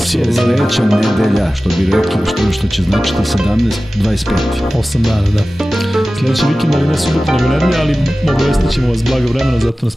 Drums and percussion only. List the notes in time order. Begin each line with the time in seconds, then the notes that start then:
0.02 ride
0.24 ride
0.36 snare, hi-hat pedal, ride
0.57 ride
0.69 ride
0.91 ride
1.03 snare, hi-hat pedal, ride
1.24 ride
1.36 ride
1.58 ride
1.70 snare, hi-hat pedal, ride
1.92 ride
2.03 ride
2.25 ride
2.37 snare, hi-hat pedal, ride
2.58 ride
2.70 ride
2.92 ride
3.04 snare, hi-hat pedal, ride
3.25 ride
3.37 ride
3.59 ride
3.71 snare, hi-hat pedal, ride
3.92 ride
4.04 ride
4.25 ride
4.37 snare, hi-hat pedal, ride
4.59 ride
4.70 ride
4.92 ride
5.04 snare, hi-hat pedal, ride
5.26 kick, ride
5.38 ride
5.59 ride
5.71 snare, hi-hat pedal, ride
5.93 ride
6.05 ride
6.27 ride
6.38 snare, hi-hat pedal, ride
6.60 ride
6.72 ride
6.94 snare, ride
7.05 snare, hi-hat pedal, ride
7.27 ride
7.39 ride
7.60 ride
7.72 snare, hi-hat pedal, ride
7.94 ride
8.06 ride
8.27 ride
8.39 snare, hi-hat pedal, ride
8.61 kick, ride
8.72 ride
8.94 ride
9.06 snare, hi-hat pedal, ride
9.27 ride
9.39 ride
9.61 ride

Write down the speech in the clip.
Opcija je sledeća nedelja, što bi rekli, što, što će značiti 17, 25. 8 dana, da. Sledeći vikend, ali ne subota, nego nedelja, ali obavestit ćemo vas blago vremeno, zato nas